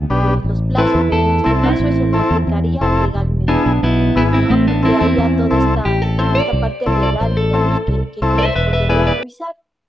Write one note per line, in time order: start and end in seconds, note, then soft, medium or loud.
0.10 0.38 B1 loud
0.10 0.34 B3 medium
0.10 0.34 D4 medium
0.10 0.35 G4 medium
0.44 0.85 A1 loud
0.77 1.01 C4 medium
0.77 1.02 E4 medium
0.77 1.10 E4 medium
0.77 1.02 A4 medium
0.77 1.10 B4 loud
0.95 1.09 E2 loud
1.12 1.39 E2 loud
1.12 1.44 E4 medium
1.12 1.47 A4 loud
1.44 1.73 C2 loud
1.44 1.69 C4 medium
1.44 1.51 C4 medium
1.44 1.69 E4 medium
1.44 1.51 E4 medium
1.44 1.69 A4 medium
1.63 2.61 C4 medium
1.63 2.61 E4 medium
1.80 2.20 A1 loud
2.13 2.37 C4 loud
2.13 2.37 E4 medium
2.13 2.38 A4 medium
2.31 2.44 E2 loud
2.47 2.74 E2 loud
2.81 3.08 F1 loud
2.81 3.05 C4 medium
2.81 3.05 E4 medium
2.81 3.05 A4 medium
3.15 3.56 E1 medium
3.48 3.72 B3 medium
3.48 3.80 B3 medium
3.48 3.80 D4 loud
3.48 3.72 E4 medium
3.48 3.73 G#4 medium
3.66 3.79 B1 loud
3.83 4.10 B1 loud
3.83 4.14 B3 medium
3.83 4.14 E4 medium
4.15 4.43 G#1 loud
4.15 4.40 B3 medium
4.15 4.22 B3 medium
4.15 4.40 E4 medium
4.15 4.22 E4 loud
4.15 4.40 G#4 medium
4.33 4.49 C4 medium
4.33 4.50 E4 medium
4.50 4.91 A1 loud
4.50 4.66 A3 medium
4.50 4.66 C4 medium
4.67 4.83 B3 medium
4.67 4.83 D4 loud
4.83 5.07 C4 medium
4.83 4.99 C4 medium
4.83 5.07 E4 medium
4.83 5.00 E4 loud
4.83 5.07 A4 medium
5.01 5.15 E2 loud
5.01 5.64 C4 medium
5.01 5.65 E4 loud
5.18 5.45 E2 loud
5.50 5.79 C2 loud
5.50 5.75 C4 medium
5.50 5.75 E4 medium
5.50 5.75 A4 medium
5.85 6.40 A1 loud
5.85 6.02 G4 medium
6.02 6.19 A4 medium
6.18 6.42 C4 medium
6.18 6.43 E4 medium
6.18 6.43 A4 medium
6.18 6.35 C5 medium
6.35 7.01 D5 loud
6.53 6.66 C2 loud
6.86 7.14 C2 medium
6.86 7.10 C4 medium
6.86 7.10 E4 medium
6.86 7.10 A4 medium
7.03 7.20 D5 medium
7.20 7.75 A1 loud
7.20 7.37 C5 medium
7.37 8.03 A4 medium
7.53 7.77 C4 medium
7.53 7.78 E4 medium
7.53 7.78 A4 medium
7.88 8.01 C2 loud
8.22 8.49 C2 loud
8.22 8.45 C4 medium
8.22 8.46 E4 medium
8.22 8.46 A4 medium
8.38 8.55 C5 medium
8.38 8.55 E5 loud
8.56 9.10 E1 loud
8.56 8.71 B4 medium
8.56 8.72 E5 medium
8.73 8.88 B4 medium
8.73 8.89 E5 medium
8.89 9.13 B3 medium
8.89 9.13 E4 medium
8.89 9.13 G#4 medium
8.89 9.05 B4 medium
8.89 9.06 D5 medium
9.07 9.21 B4 medium
9.07 9.22 D5 medium